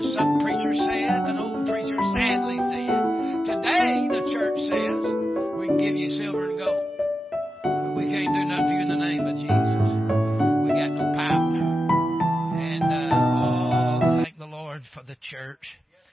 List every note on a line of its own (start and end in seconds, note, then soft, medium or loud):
0.04 0.19 C4 soft
0.18 0.34 D3 medium
0.18 0.46 A5 medium
0.35 0.51 D4 soft
0.49 0.66 A3 soft
0.49 0.67 F#5 medium
0.64 0.80 D4 soft
0.79 0.96 F#4 soft
0.79 0.93 G5 medium
0.95 1.10 D4 soft
1.02 1.09 G5 medium
1.08 1.24 F#3 medium
1.08 1.64 F#5 medium
1.24 1.40 C#4 soft
1.39 1.55 A3 soft
1.54 1.70 C#4 soft
1.68 1.85 A4 soft
1.68 1.96 E5 medium
1.84 1.99 C#4 soft
1.98 2.14 G3 medium
1.98 2.26 B5 medium
2.14 2.30 B3 soft
2.28 2.45 G4 soft
2.28 2.58 F#5 medium
2.44 2.60 B3 soft
2.58 2.75 G4 soft
2.58 2.88 G5 medium
2.74 2.89 B3 soft
2.88 3.03 A3 medium
2.88 3.44 F#5 medium
3.04 3.19 E4 soft
3.19 3.35 C#4 soft
3.33 3.49 E4 soft
3.48 3.65 G4 soft
3.48 3.76 E5 medium
3.64 3.79 E4 soft
3.78 3.94 B3 medium
3.78 3.97 F#5 medium
3.95 4.11 D4 soft
4.10 4.27 F#4 soft
4.10 4.41 C#5 medium
4.26 4.42 D4 soft
4.41 4.58 F#4 soft
4.41 4.72 D5 soft
4.57 4.73 D4 soft
4.72 4.88 A3 soft
4.72 5.04 C#5 medium
4.89 5.05 E4 soft
5.04 5.21 A3 soft
5.04 5.36 B4 medium
5.21 5.37 E4 soft
5.36 5.53 G4 soft
5.36 5.68 C#5 medium
5.53 5.69 E4 soft
5.68 6.38 D3 soft
5.68 6.48 D4 soft
5.68 6.47 F#4 soft
5.68 6.27 D5 soft
6.34 6.53 A4 medium
6.66 6.98 D5 medium
6.99 7.32 D5 soft
7.32 7.64 E5 medium
7.64 7.95 D3 soft
7.64 9.46 D4 soft
7.64 9.46 F#4 soft
7.64 8.22 F#5 medium
7.96 8.26 D3 soft
8.26 8.57 D3 soft
8.26 8.57 A5 medium
8.58 8.87 D3 soft
8.58 9.19 F#5 medium
8.89 9.18 D3 soft
9.18 9.49 D3 soft
9.18 9.46 E5 medium
9.49 9.78 A2 medium
9.49 10.36 C#4 soft
9.49 10.36 G4 soft
9.49 10.10 F#5 medium
9.80 10.09 A2 soft
10.09 10.40 A2 soft
10.09 10.40 C#5 medium
10.39 10.69 D3 medium
10.39 11.27 D4 soft
10.39 11.27 F#4 soft
10.39 10.70 F#5 medium
10.69 10.99 D3 soft
10.69 10.97 E5 medium
10.99 11.30 D3 soft
10.99 11.30 F#5 medium
11.30 11.59 E3 medium
11.30 13.07 B3 soft
11.30 13.08 E4 soft
11.30 11.86 G5 medium
11.60 11.89 E3 soft
11.89 12.19 E3 medium
11.89 12.17 B5 medium
12.20 12.50 E3 soft
12.20 12.57 A5 medium
12.51 12.81 E3 soft
12.81 13.11 E3 soft
12.81 13.11 G5 medium
13.11 13.41 B2 medium
13.11 13.98 B3 soft
13.11 13.98 D#4 soft
13.11 13.72 A5 medium
13.42 13.71 B2 medium
13.71 14.01 B2 medium
13.71 13.89 F#5 medium
14.01 14.24 E3 medium
14.01 14.24 B3 soft
14.01 14.24 E4 soft
14.01 14.19 E5 medium